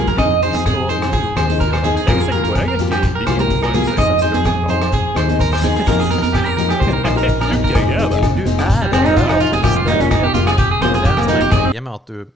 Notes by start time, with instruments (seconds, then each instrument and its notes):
Already playing: steel-string acoustic guitar F4 G4
0.07 clean electric guitar A#4, kick, closed hi-hat, low conga, shekere
0.17 fingered electric bass F2, steel-string acoustic guitar C4 D#4 G#4, clean electric guitar D#5, kick, cross-stick, closed hi-hat, low conga, low agogo, shekere
0.31 shekere
0.42 steel-string acoustic guitar C4 D#4 G#4, clean electric guitar C5, closed hi-hat, shekere
0.54 fingered electric bass F2, clean electric guitar G#4, closed hi-hat, high conga
0.66 clean electric guitar G#4, kick, cross-stick, closed hi-hat, low agogo, shekere
0.88 steel-string acoustic guitar C4 D#4 G#4, clean electric guitar C5, closed hi-hat, low conga, shekere
1.02 cross-stick, closed hi-hat, low agogo, shekere
1.12 clean electric guitar G#4, kick, closed hi-hat, shekere
1.36 fingered electric bass D#2, steel-string acoustic guitar C4 D#4 G#4, clean electric guitar C5, cross-stick, closed hi-hat, low agogo, shekere
1.49 steel-string acoustic guitar D#4 G#4, closed hi-hat, high conga, shekere
1.60 clean electric guitar A#4, kick, closed hi-hat, shekere
1.73 clean electric guitar C5, cross-stick, low agogo, shekere
1.83 steel-string acoustic guitar C4 D#4 G#4, clean electric guitar G#4, closed hi-hat, high conga, low conga, shekere
1.97 clean electric guitar G#4, closed hi-hat, shekere
2.08 fingered electric bass F2, steel-string acoustic guitar G3 F4 G4, clean electric guitar A#4, muted steel-string acoustic guitar stroke, kick, cross-stick, closed hi-hat, low conga, low agogo, shekere
2.20 clean electric guitar G#4, shekere
2.32 steel-string acoustic guitar G3 A#3 F4 G4, clean electric guitar A#4, closed hi-hat
2.44 fingered electric bass F2, clean electric guitar A#4, closed hi-hat
2.55 muted clean electric guitar stroke, kick, cross-stick, closed hi-hat, low agogo, shekere
2.68 clean electric guitar A#4
2.78 steel-string acoustic guitar G3 A#3 F4 G4, closed hi-hat, low conga, shekere
2.91 clean electric guitar G4, cross-stick, closed hi-hat, low agogo
3.02 muted clean electric guitar stroke, kick, closed hi-hat, shekere
3.15 clean electric guitar A#4
3.27 fingered electric bass C2, steel-string acoustic guitar G3 A#3 F4 G4, clean electric guitar C5, cross-stick, closed hi-hat, low agogo, shekere
3.39 steel-string acoustic guitar A#3 G4, clean electric guitar A#4, closed hi-hat, high conga, shekere
3.50 kick, closed hi-hat, shekere
3.63 clean electric guitar A#4, cross-stick, low agogo, shekere
3.74 steel-string acoustic guitar G3 A#3 F4 G4, clean electric guitar G#4, closed hi-hat, high conga, shekere
3.86 clean electric guitar A#4, closed hi-hat, shekere
3.97 fingered electric bass F2, steel-string acoustic guitar C4 D#4 G#4, clean electric guitar D#5, kick, cross-stick, closed hi-hat, low conga, low agogo, shekere
4.10 shekere
4.21 steel-string acoustic guitar C4 D#4 G#4, clean electric guitar C5, closed hi-hat, shekere
4.34 fingered electric bass F2, clean electric guitar G#4, closed hi-hat, high conga
4.45 clean electric guitar G#4, kick, cross-stick, closed hi-hat, low agogo, shekere
4.68 steel-string acoustic guitar C4 D#4 G#4, clean electric guitar C5, closed hi-hat, low conga, shekere
4.82 cross-stick, closed hi-hat, low agogo, shekere
4.92 clean electric guitar G#4, kick, closed hi-hat, shekere
5.14 fingered electric bass D#2, steel-string acoustic guitar C4 D#4 G#4, clean electric guitar C5, cross-stick, closed hi-hat, low agogo, shekere
5.28 steel-string acoustic guitar D#4 G#4, closed hi-hat, high conga, shekere
5.39 clean electric guitar A#4, kick, closed hi-hat, shekere
5.52 clean electric guitar C5, cross-stick, low agogo, shekere
5.61 steel-string acoustic guitar C4 D#4 G#4, clean electric guitar G#4, closed hi-hat, high conga, low conga, shekere
5.76 clean electric guitar G#4, closed hi-hat, shekere
5.86 fingered electric bass F2, steel-string acoustic guitar F3 A#3 D#4 G4, clean electric guitar A#4, kick, cross-stick, closed hi-hat, low agogo, shekere
6.00 clean electric guitar G#4, shekere
6.11 steel-string acoustic guitar A#3 D#4 G4, clean electric guitar A#4, closed hi-hat, high conga, shekere
6.22 fingered electric bass F2, clean electric guitar A#4, closed hi-hat, high conga, shekere
6.33 clean electric guitar G4, kick, cross-stick, closed hi-hat, low agogo, shekere
6.46 clean electric guitar A#4, shekere
6.57 steel-string acoustic guitar F3 A#3 D#4 G4, clean electric guitar A#4, closed hi-hat, low conga, shekere
6.69 clean electric guitar G4, cross-stick, closed hi-hat, low agogo, shekere
6.80 fingered electric bass C2, steel-string acoustic guitar A#3 D#4 G4, clean electric guitar C5, kick, closed hi-hat, shekere
6.93 clean electric guitar A#4
7.04 fingered electric bass A#1, steel-string acoustic guitar A#3 D#4 G4, clean electric guitar C5, cross-stick, closed hi-hat, low agogo, shekere
7.16 steel-string acoustic guitar D#4 G4, clean electric guitar A#4, closed hi-hat
7.29 kick, closed hi-hat, shekere
7.41 clean electric guitar A#4, cross-stick, high conga, low agogo, shekere
7.51 steel-string acoustic guitar A#3 D#4 G4, closed hi-hat, high conga, low conga, shekere
7.64 clean electric guitar A#4, kick, closed hi-hat, shekere
7.74 fingered electric bass F1, steel-string acoustic guitar C4 D#4 G#4, kick, cross-stick, closed hi-hat, low agogo, shekere
7.98 steel-string acoustic guitar C4 D#4 G#4, closed hi-hat, low conga, shekere
8.10 fingered electric bass F1, steel-string acoustic guitar D#4 G#4, closed hi-hat
8.23 kick, cross-stick, closed hi-hat, low agogo, shekere
8.35 high conga
8.45 fingered electric bass F1, steel-string acoustic guitar C4 D#4 G#4, closed hi-hat, high conga, shekere
8.59 cross-stick, closed hi-hat, low agogo
8.70 kick, closed hi-hat, shekere
8.82 clean electric guitar G3
8.92 fingered electric bass F1, steel-string acoustic guitar C4 D#4 G#4, clean electric guitar C4, cross-stick, closed hi-hat, low agogo, shekere
9.05 clean electric guitar D#4, closed hi-hat
9.16 clean electric guitar F4, kick, closed hi-hat, low conga, shekere
9.29 clean electric guitar D#4, cross-stick, low agogo
9.39 steel-string acoustic guitar C4 D#4 G#4, clean electric guitar F4, closed hi-hat, shekere
9.53 fingered electric bass F1, clean electric guitar G#4, closed hi-hat, high conga
9.62 fingered electric bass F1, steel-string acoustic guitar G3 A#3 F4 G4, clean electric guitar G4, kick, cross-stick, closed hi-hat, low agogo, shekere
9.76 clean electric guitar F4
9.86 steel-string acoustic guitar G3 A#3 F4 G4, clean electric guitar D#4, closed hi-hat, low conga, shekere
9.99 fingered electric bass F1, steel-string acoustic guitar A#3 F4, clean electric guitar C#4, muted steel-string acoustic guitar stroke, closed hi-hat
10.11 clean electric guitar D#4, kick, cross-stick, closed hi-hat, low agogo, shekere
10.23 clean electric guitar G4, high conga
10.33 fingered electric bass F1, steel-string acoustic guitar G3 A#3 F4 G4, clean electric guitar F4, closed hi-hat, high conga, low conga, shekere
10.47 clean electric guitar G#4, cross-stick, closed hi-hat, low agogo
10.58 clean electric guitar G4, kick, closed hi-hat, shekere
10.71 clean electric guitar G#4
10.81 fingered electric bass F1, steel-string acoustic guitar G3 A#3 F4 G4, clean electric guitar C5, cross-stick, closed hi-hat, high conga, low agogo
10.94 clean electric guitar G#4, closed hi-hat
11.04 clean electric guitar G4, kick, closed hi-hat, low conga, shekere
11.17 clean electric guitar A#3, cross-stick, low agogo
11.28 steel-string acoustic guitar G3 A#3 F4 G4, clean electric guitar D#4, closed hi-hat, low conga, shekere
11.40 fingered electric bass F1, clean electric guitar G4, closed hi-hat, high conga
11.52 fingered electric bass F1, steel-string acoustic guitar C4 D#4 G#4, clean electric guitar G#4, kick, cross-stick, closed hi-hat, low agogo, shekere
11.65 clean electric guitar C4